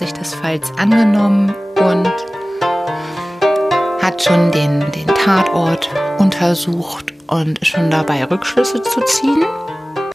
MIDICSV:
0, 0, Header, 1, 2, 480
1, 0, Start_track
1, 0, Tempo, 566038
1, 784, Time_signature, 3, 2, 24, 8
1, 2210, Tempo, 548446
1, 4610, Tempo, 593472
1, 7010, Tempo, 544959
1, 8600, End_track
2, 0, Start_track
2, 0, Title_t, "Lute"
2, 0, Program_c, 0, 24
2, 0, Note_on_c, 0, 58, 51
2, 0, Note_on_c, 0, 62, 65
2, 26, Note_on_c, 0, 51, 64
2, 268, Note_off_c, 0, 51, 0
2, 274, Note_on_c, 0, 50, 64
2, 502, Note_off_c, 0, 62, 0
2, 504, Note_off_c, 0, 58, 0
2, 517, Note_off_c, 0, 50, 0
2, 525, Note_on_c, 0, 48, 51
2, 764, Note_off_c, 0, 48, 0
2, 770, Note_on_c, 0, 55, 60
2, 775, Note_on_c, 0, 62, 87
2, 780, Note_on_c, 0, 58, 65
2, 1002, Note_off_c, 0, 55, 0
2, 1007, Note_on_c, 0, 53, 66
2, 1237, Note_off_c, 0, 53, 0
2, 1255, Note_on_c, 0, 55, 64
2, 1457, Note_off_c, 0, 58, 0
2, 1459, Note_off_c, 0, 62, 0
2, 1480, Note_off_c, 0, 55, 0
2, 1495, Note_on_c, 0, 67, 86
2, 1504, Note_on_c, 0, 57, 66
2, 1508, Note_on_c, 0, 63, 68
2, 1722, Note_off_c, 0, 63, 0
2, 1724, Note_off_c, 0, 67, 0
2, 1726, Note_off_c, 0, 57, 0
2, 1735, Note_on_c, 0, 58, 68
2, 1736, Note_on_c, 0, 70, 97
2, 1745, Note_on_c, 0, 67, 73
2, 1963, Note_off_c, 0, 58, 0
2, 1978, Note_on_c, 0, 55, 62
2, 2184, Note_off_c, 0, 67, 0
2, 2192, Note_off_c, 0, 70, 0
2, 2201, Note_off_c, 0, 55, 0
2, 2215, Note_on_c, 0, 53, 76
2, 2217, Note_on_c, 0, 69, 109
2, 2222, Note_on_c, 0, 65, 82
2, 2441, Note_off_c, 0, 53, 0
2, 2442, Note_on_c, 0, 51, 80
2, 2671, Note_off_c, 0, 51, 0
2, 2701, Note_on_c, 0, 53, 78
2, 2896, Note_off_c, 0, 65, 0
2, 2899, Note_off_c, 0, 69, 0
2, 2914, Note_off_c, 0, 53, 0
2, 2917, Note_on_c, 0, 55, 82
2, 2921, Note_on_c, 0, 67, 120
2, 2932, Note_on_c, 0, 63, 89
2, 3151, Note_off_c, 0, 55, 0
2, 3153, Note_off_c, 0, 63, 0
2, 3155, Note_off_c, 0, 67, 0
2, 3176, Note_on_c, 0, 65, 115
2, 3177, Note_on_c, 0, 57, 83
2, 3194, Note_on_c, 0, 60, 81
2, 3519, Note_off_c, 0, 57, 0
2, 3628, Note_off_c, 0, 60, 0
2, 3632, Note_off_c, 0, 65, 0
2, 3657, Note_on_c, 0, 53, 90
2, 3659, Note_on_c, 0, 62, 115
2, 3671, Note_on_c, 0, 57, 85
2, 3876, Note_off_c, 0, 53, 0
2, 3887, Note_off_c, 0, 57, 0
2, 3898, Note_on_c, 0, 57, 84
2, 4115, Note_off_c, 0, 57, 0
2, 4137, Note_on_c, 0, 55, 83
2, 4337, Note_off_c, 0, 62, 0
2, 4358, Note_off_c, 0, 55, 0
2, 4371, Note_on_c, 0, 58, 77
2, 4380, Note_on_c, 0, 67, 109
2, 4382, Note_on_c, 0, 64, 83
2, 4604, Note_off_c, 0, 58, 0
2, 4604, Note_off_c, 0, 64, 0
2, 4608, Note_off_c, 0, 67, 0
2, 4620, Note_on_c, 0, 57, 69
2, 4627, Note_on_c, 0, 65, 95
2, 4631, Note_on_c, 0, 62, 72
2, 4840, Note_off_c, 0, 62, 0
2, 4844, Note_off_c, 0, 65, 0
2, 4863, Note_on_c, 0, 64, 69
2, 4875, Note_on_c, 0, 61, 57
2, 4957, Note_off_c, 0, 57, 0
2, 5059, Note_on_c, 0, 50, 57
2, 5072, Note_on_c, 0, 53, 44
2, 5083, Note_off_c, 0, 61, 0
2, 5083, Note_off_c, 0, 64, 0
2, 5100, Note_on_c, 0, 62, 73
2, 5115, Note_on_c, 0, 57, 57
2, 6272, Note_off_c, 0, 62, 0
2, 6280, Note_off_c, 0, 57, 0
2, 6498, Note_off_c, 0, 50, 0
2, 6504, Note_off_c, 0, 53, 0
2, 6543, Note_on_c, 0, 62, 72
2, 6544, Note_on_c, 0, 55, 50
2, 6769, Note_off_c, 0, 55, 0
2, 6774, Note_on_c, 0, 57, 51
2, 6994, Note_off_c, 0, 57, 0
2, 7001, Note_on_c, 0, 58, 55
2, 7222, Note_off_c, 0, 62, 0
2, 7232, Note_on_c, 0, 57, 54
2, 7234, Note_on_c, 0, 67, 76
2, 7236, Note_off_c, 0, 58, 0
2, 7472, Note_off_c, 0, 57, 0
2, 7475, Note_off_c, 0, 67, 0
2, 7481, Note_on_c, 0, 55, 50
2, 7485, Note_on_c, 0, 70, 81
2, 7609, Note_off_c, 0, 70, 0
2, 7620, Note_on_c, 0, 72, 70
2, 7729, Note_off_c, 0, 72, 0
2, 7732, Note_on_c, 0, 69, 72
2, 7831, Note_off_c, 0, 55, 0
2, 7851, Note_off_c, 0, 69, 0
2, 7854, Note_on_c, 0, 70, 66
2, 7972, Note_off_c, 0, 70, 0
2, 7972, Note_on_c, 0, 53, 59
2, 7976, Note_on_c, 0, 69, 85
2, 8198, Note_off_c, 0, 53, 0
2, 8209, Note_on_c, 0, 51, 58
2, 8431, Note_off_c, 0, 69, 0
2, 8437, Note_off_c, 0, 51, 0
2, 8455, Note_on_c, 0, 53, 61
2, 8462, Note_on_c, 0, 67, 86
2, 8575, Note_off_c, 0, 67, 0
2, 8600, Note_off_c, 0, 53, 0
2, 8600, End_track
0, 0, End_of_file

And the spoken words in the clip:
sich des Falls angenommen und hat schon den, den Tatort untersucht und schon dabei, Rückschlüsse zu ziehen.